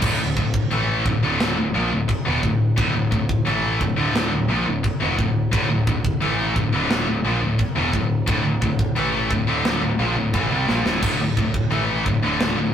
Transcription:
0.02 D1 D2 A2, kick, crash, china
0.20 D1 D2 A2
0.37 D1 D2 A2, kick
0.54 kick
0.71 A1 A2 E3 A3, china
1.06 D1 D2 A2, kick
1.23 D1 D2 A2 D3
1.40 snare, china
1.57 D1 D2 A2
1.74 A#1 A#2 F3
1.92 D1 D2 A2
2.08 muted distorted electric guitar stroke, muted picked electric bass stroke, kick, china
2.25 E1 E2 B2
2.43 D1 D2 A2, kick
2.77 D1 D2 A2, kick, china
2.94 D1 D2 A2
3.11 D1 D2 A2, kick
3.29 kick
3.45 A1 A2 E3 A3, china
3.80 D1 D2 A2, kick
3.96 D1 D2 A2 D3
4.15 snare, china
4.31 D1 D2 A2
4.49 A#1 A#2 F3
4.66 D1 D2 A2
4.84 muted distorted electric guitar stroke, muted picked electric bass stroke, kick, china
5.00 E1 E2 B2
5.18 D1 D2 A2, kick
5.52 D1 D2 A2, kick, china
5.69 D1 D2 A2
5.87 D1 D2 A2, kick
6.05 kick
6.21 A1 A2 E3 A3, china
6.56 D1 D2 A2, kick
6.73 D1 D2 A2 D3
6.90 snare, china
7.08 D1 D2 A2
7.24 A#1 A#2 F3
7.42 D1 D2 A2
7.58 muted distorted electric guitar stroke, muted picked electric bass stroke, kick, china
7.76 E1 E2 B2
7.93 D1 D2 A2, kick
8.27 D1 D2 A2, kick, china
8.45 D1 D2 A2
8.61 D1 D2 A2, kick
8.79 kick
8.96 A1 A2 E3 A3, china
9.31 D1 D2 A2, kick
9.47 D1 D2 A2 D3
9.65 snare, china
9.82 D1 D2 A2
9.99 A#1 A#2 F3
10.16 D1 D2 A2
10.34 A1 A2 E3, kick, china
10.50 C2 C3 G3
10.68 A#1 A#2 F3, snare
10.85 D1 D2 A2, snare
11.02 D1 D2 A2, kick, crash, china, splash
11.20 D1 D2 A2
11.37 D1 D2 A2, kick
11.54 kick
11.71 A1 A2 E3 A3, china
12.05 D1 D2 A2, kick
12.23 D1 D2 A2 D3
12.40 snare, china
12.57 D1 D2 A2

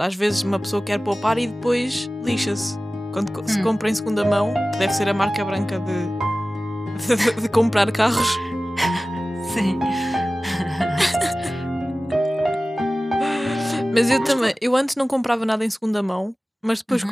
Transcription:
0.29 G#2 C4 D#4 G#4
0.62 G#4
0.95 C4
1.12 D#4
1.28 D#3
1.61 G#4
1.95 D#4
2.27 G#2 C4 D#4 G#4
2.60 G#4
2.93 D#4
3.26 D#3
3.59 G#4
3.92 D#4
4.22 G#2 D#3 C4 D#4 G#4 D#5
4.56 C4 F5
4.73 D#4
4.87 D#3 G#4 G5
5.22 D#4 G#5
5.55 G#2 C4
5.89 D#4
6.21 G#2 G#4 C6
6.55 D#4
6.86 D#3 G#4
7.20 D#4
7.52 G#2 C4
7.86 D#4
8.17 F2 G#4 C6
8.51 C4
8.82 F3 G#4 A#5
9.16 C4
9.48 C3 G#3
9.81 C4 G#5
10.14 F2 G#4 G5
10.49 C4
10.81 F3 G#4 F5
11.14 A#2 F5
11.47 C3
11.80 C#3
12.12 D#3 G4 D#5
12.39 D#5
12.45 G4 F5
12.78 A#3 G4 G5
13.11 G4 G5
13.45 A#2 D#4
13.78 G4
14.10 D#3 G4 A#5

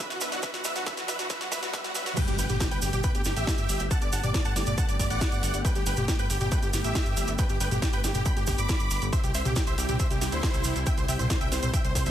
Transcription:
Already playing: B2 F#3 D4 B4 F#5, riser
0.10 F#4, snare, closed hi-hat, cabasa
0.21 B4 E5, snare, open hi-hat, cabasa
0.32 F#4, snare, closed hi-hat, cabasa
0.43 B4 E5, kick, snare, closed hi-hat, cabasa
0.54 F#4, snare, closed hi-hat, cabasa
0.64 B4 E5, snare, open hi-hat, cabasa
0.76 F#4, snare, closed hi-hat, mid tom, cabasa
0.86 B4 E5, kick, snare, closed hi-hat, cabasa
0.97 F#4, snare, closed hi-hat, cabasa
1.08 B4 E5, snare, open hi-hat, cabasa
1.19 F#4, snare, closed hi-hat, mid tom, cabasa
1.30 B4 E5, kick, snare, closed hi-hat, swell, cabasa
1.41 F#4, snare, closed hi-hat, cabasa
1.52 B4 E5, kick, snare, open hi-hat, cabasa
1.62 F#4, snare, closed hi-hat, cabasa
1.73 B4 E5, kick, snare, closed hi-hat, cabasa
1.84 F#4, snare, closed hi-hat, cabasa
1.95 B4 E5, snare, open hi-hat, cabasa
2.06 F#4, snare, closed hi-hat, cabasa
2.17 A3 B3 G4 B4 G5, kick, closed hi-hat, crash, impact, cabasa
2.27 G1 G4, closed hi-hat, cabasa
2.39 G1 B4 G5, open hi-hat, cabasa
2.49 G1 G4, closed hi-hat, mid tom, cabasa
2.60 G4, kick, snare, closed hi-hat, cabasa
2.71 G1 B4 G5, closed hi-hat, cabasa
2.82 G1 G4, open hi-hat, cabasa
2.93 G1 G4, closed hi-hat, mid tom, cabasa
3.03 B4 G5, kick, closed hi-hat, cabasa
3.15 G1 G4, closed hi-hat, cabasa
3.24 G1 G4, snare, open hi-hat, cabasa
3.36 A1 G4 E5, closed hi-hat, cabasa
3.47 kick, snare, closed hi-hat, cabasa
3.58 G1, closed hi-hat, cabasa
3.69 G1, open hi-hat, cabasa
3.79 G1, closed hi-hat, cabasa
3.91 F#5 A5, kick, closed hi-hat, cabasa
4.01 G1 D5, closed hi-hat, cabasa
4.12 G1 F#5 A5, open hi-hat, cabasa
4.23 G1 D5, closed hi-hat, mid tom, cabasa
4.34 D5, kick, snare, closed hi-hat, cabasa
4.45 G1 F#5 A5, closed hi-hat, cabasa
4.56 G1 D5, snare, open hi-hat, cabasa
4.66 G1 D5, closed hi-hat, mid tom, cabasa
4.78 F#5 A5, kick, closed hi-hat, cabasa
4.89 G1 D5, closed hi-hat, cabasa
4.99 G1 D5, kick, open hi-hat, cabasa
5.10 A1 D5 F#5, closed hi-hat, cabasa
5.21 kick, snare, closed hi-hat, cabasa
5.32 G1, closed hi-hat, cabasa
5.43 G1, open hi-hat, cabasa
5.54 G1, closed hi-hat, cabasa
5.65 B4 G5, kick, closed hi-hat, cabasa
5.75 G1 G4, closed hi-hat, cabasa
5.86 G1 B4 G5, open hi-hat, cabasa
5.96 G1 G4, closed hi-hat, mid tom, cabasa
6.08 G4, kick, snare, closed hi-hat, cabasa
6.19 G1 B4 G5, closed hi-hat, cabasa
6.30 G1 G4, open hi-hat, cabasa
6.41 G1 G4, closed hi-hat, mid tom, cabasa
6.52 B4 G5, kick, closed hi-hat, cabasa
6.63 G1 G4, closed hi-hat, cabasa
6.73 G1 G4, snare, open hi-hat, cabasa
6.84 A1 G4 E5, closed hi-hat, cabasa
6.95 kick, snare, closed hi-hat, cabasa
7.06 G1, closed hi-hat, cabasa
7.17 G1, open hi-hat, cabasa
7.28 G1, closed hi-hat, cabasa
7.38 B4 G5, kick, closed hi-hat, cabasa
7.49 G1 G4, closed hi-hat, cabasa
7.60 G1 B4 G5, open hi-hat, cabasa
7.71 G1 G4, closed hi-hat, mid tom, cabasa
7.82 G4, kick, snare, closed hi-hat, cabasa
7.93 G1 B4 G5, closed hi-hat, cabasa
8.04 G1 G4, snare, open hi-hat, cabasa
8.14 G1 G4, closed hi-hat, mid tom, cabasa
8.25 G5 B5, kick, closed hi-hat, cabasa
8.37 G1 G4, closed hi-hat, cabasa
8.47 G1 G4, kick, open hi-hat, cabasa
8.58 G1 B5 D6, closed hi-hat, cabasa
8.69 kick, snare, closed hi-hat, cabasa
8.80 G1, closed hi-hat, cabasa
8.91 G1, open hi-hat, cabasa
9.02 G1, closed hi-hat, cabasa
9.13 G3 C4 E4 C5 E5, kick, closed hi-hat, cabasa
9.24 C2 G4, closed hi-hat, cabasa
9.34 C2 C5 E5, open hi-hat, cabasa
9.45 C2 G4, closed hi-hat, mid tom, cabasa
9.56 G4, kick, snare, closed hi-hat, cabasa
9.67 C2 C5 E5, closed hi-hat, cabasa
9.78 C2 G4, open hi-hat, cabasa
9.89 C2 G4, closed hi-hat, mid tom, cabasa
9.99 C5 E5, kick, closed hi-hat, cabasa
10.10 C2 G4, closed hi-hat, cabasa
10.21 C2 G4, snare, open hi-hat, cabasa
10.32 D2 E4 C5, closed hi-hat, cabasa
10.43 kick, snare, closed hi-hat, cabasa
10.54 C2, closed hi-hat, cabasa
10.64 C2, open hi-hat, cabasa
10.76 C2, closed hi-hat, cabasa
10.86 E5 G5, kick, closed hi-hat, cabasa
10.97 C2 C5, closed hi-hat, cabasa
11.08 C2 E5 G5, open hi-hat, cabasa
11.19 C2 C5, closed hi-hat, mid tom, cabasa
11.30 C5, kick, snare, closed hi-hat, cabasa
11.41 C2 E5 G5, closed hi-hat, cabasa
11.52 C2 C5, snare, open hi-hat, cabasa
11.63 C2 C5, closed hi-hat, mid tom, cabasa
11.73 E5 G5, kick, closed hi-hat, cabasa
11.84 C2 C5, closed hi-hat, cabasa
11.95 C2 C5, kick, open hi-hat, cabasa
12.06 D2 C5 E5, closed hi-hat, cabasa

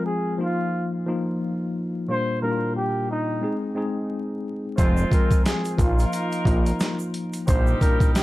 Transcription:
Already playing: F3 G#3 C4 F4
0.06 G#4
0.38 F3 A#3 D#4 F4
0.43 F4
1.06 F3 A#3 D#4 F4
2.08 A#2 G3 A#3 D4 F4 C5
2.42 A#2 G3 A#3 D4 E4 A#4
2.51 F4
2.76 G4
3.11 D#4
3.41 G#3 C4 D#4 G#4
3.75 G#3 C4 D#4 G#4
4.77 F1 F3 G#3 C4 F4 C5, kick, closed hi-hat, shaker
4.97 shaker
5.10 F3 G#3 C4 F4 A#4, kick, closed hi-hat, shaker
5.31 kick, closed hi-hat, shaker
5.45 G#4, snare, closed hi-hat, shaker
5.65 closed hi-hat, shaker
5.77 A#1 F3 A#3 D#4 F4 A#4, kick, closed hi-hat, shaker
5.99 closed hi-hat, shaker
6.13 closed hi-hat, shaker
6.32 closed hi-hat, shaker
6.45 A#1 F3 A#3 D#4 F4, kick, closed hi-hat
6.66 closed hi-hat, shaker
6.80 snare, closed hi-hat, shaker
6.99 shaker
7.14 closed hi-hat
7.33 closed hi-hat, shaker
7.47 A#1 A#2 G3 A#3 D4 D#4 F4 G4 C5, kick, closed hi-hat, shaker
7.67 shaker
7.81 A#2 G3 A#3 D4 E4 A#4, kick, closed hi-hat, shaker
7.91 F4
8.00 kick, closed hi-hat, shaker
8.15 G4, snare, closed hi-hat, shaker

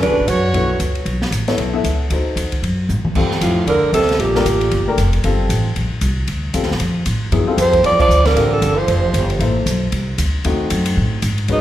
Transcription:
0.02 D2 C#3 D4 F#4 B4 D5, ride
0.11 B1
0.20 A1
0.28 F#2 F#4 C#5, hi-hat pedal, ride
0.54 B1 B3 E4 A4 B4, ride
0.80 C#2, hi-hat pedal, ride
0.95 ride
1.05 B1, ride
1.22 snare
1.31 A1, hi-hat pedal, ride
1.48 B3 E4 A4 C#5, snare, ride
1.58 B1, ride
1.73 B3 E4 A4 E5
1.84 C#2, hi-hat pedal, ride
2.10 D2 D#4 F#4 A4 C5, ride
2.36 D#2, hi-hat pedal, ride
2.52 kick, ride
2.62 F#2, ride
2.89 A2, floor tom, hi-hat pedal
3.04 muted upright bass stroke, mid tom
3.15 G2 G3 C4 F4 A4, kick, crash
3.31 snare
3.41 F2 A2 F4, hi-hat pedal, ride
3.67 E2 D3 A#4, ride
3.83 muted upright bass stroke
3.93 D2 C3 A4, hi-hat pedal, ride
4.02 snare
4.09 snare, ride
4.19 A#1 A#2 G4, ride
4.35 A3 D4 G4 A#4, snare
4.45 A1, hi-hat pedal, ride
4.61 ride
4.71 G1, ride
4.87 A3 D4 G4 A#4
4.98 F1, hi-hat pedal, ride
5.13 ride
5.24 G1 G3 C4 F4 A4, ride
5.49 A1, hi-hat pedal, ride
5.76 A#1, ride
5.90 muted upright bass stroke
6.01 C2, hi-hat pedal, ride
6.27 D2, ride
6.54 E2 G3 C4 F4 A4, hi-hat pedal, ride
6.63 D2, snare
6.71 A#1, snare
6.80 F2, ride
7.06 A2, hi-hat pedal, ride
7.32 G2 F#3 B3 E4 G#4, ride
7.47 G3 C4 F4 A4
7.57 F2 F3 C5, hi-hat pedal, ride
7.73 kick, ride
7.83 E2 F3 D5, ride
7.99 F3 D5, kick, crash
8.09 D2, hi-hat pedal
8.24 D3 A#4, snare, ride
8.35 A1 G3 C4 F4 A4, ride
8.50 D3 A4
8.61 G1, hi-hat pedal, ride
8.75 F3 C5
8.88 F1, ride
9.14 G1, hi-hat pedal, ride
9.30 ride
9.39 A1 A#3 E4 A4 C5, ride
9.66 B1, hi-hat pedal, ride
9.92 C2, ride
10.18 D2, hi-hat pedal, ride
10.44 D#2 A3 C4 D#4 F#4, ride
10.70 F#2, hi-hat pedal, ride
10.85 ride
10.97 A2
11.22 G#2, hi-hat pedal, ride
11.38 ride
11.48 C#2 G#2 G#3 C#4 F#4 B4, ride
11.52 D#4

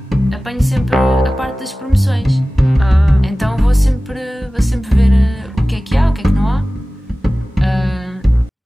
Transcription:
0.12 C2
0.60 C3
0.76 B1
0.92 C2
1.43 muted upright bass stroke
1.93 G2
2.25 C3
2.58 C3
2.75 C2
2.91 D2
3.08 C2
3.41 A#1
3.58 G1
4.09 muted upright bass stroke
4.42 muted upright bass stroke
4.58 A#1
4.91 C2
5.57 A#1
5.91 F#1
6.25 G1
6.75 muted upright bass stroke
7.09 muted upright bass stroke
7.24 A#1
7.57 C2
8.24 A#1

